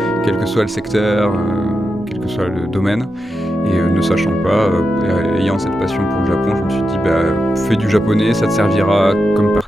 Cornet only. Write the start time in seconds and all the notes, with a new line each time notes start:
Already playing: A#4
0.83 G#4
3.29 C#5
4.44 B4
5.54 A4
5.90 G4
6.62 E4
7.82 C#5
8.98 C5
9.39 C5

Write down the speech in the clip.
quel que soit le secteur, quel que soit le domaine. Et euh, ne sachant pas, euh, ayant cette passion pour le Japon, je me suis dit, bah, fais du japonais, ça te servira comme,